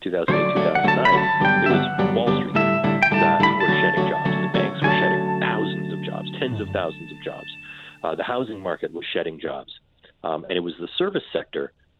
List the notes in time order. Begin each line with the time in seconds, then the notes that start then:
0.28 D3 F#3 A3 C#4 F#4 D5
0.56 D3 F#3 A3 C#4 F#4
0.75 F#5
0.84 D3 F#3 A3 C#4 F#4
0.88 A5
1.05 B5
1.11 D3 F#3 A3 C#4 F#4
1.18 A5
1.40 G2 D3 F#3 B3 D4 G4
1.45 G5
1.66 G2 D3 F#3 B3 E5
1.71 D4 G4 F#5
1.98 G2 D3 F#3 B3 D4 G4
2.27 G2 D3 F#3 B3 D4 G4
2.54 A2 D3 G3 D4 E4 A4 E5
2.83 A2 D3 G3 D4 E4 A4
3.02 G5
3.11 A2 D3 G3 D4 E4 A4 A5
3.39 A2 D3 G3 D4 E4 A4
3.43 B5
3.60 A5
3.68 D3 F#3 A3 C#4 F#4
3.97 D3 F#3 A3 C#4 F#4
4.25 D3 F#3 A3 C#4 F#4
4.54 D3 F#3 A3 C#4 F#4
4.82 D3 F#3 A3 C#4 F#4 A5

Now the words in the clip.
2008, 2009, it was Wall Street that were shedding jobs. The banks were shedding thousands of jobs, 10s mm-hmm. of thousands of jobs. Uh, the housing market was shedding jobs. Um, and it was the service sector,